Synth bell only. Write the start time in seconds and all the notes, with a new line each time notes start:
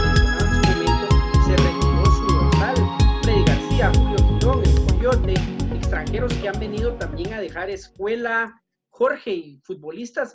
0.16 G#6
0.63 G#5
0.87 A#5
1.11 C6
1.58 C#6
2.05 C#6
2.29 C6
2.53 A#5
3.00 G#5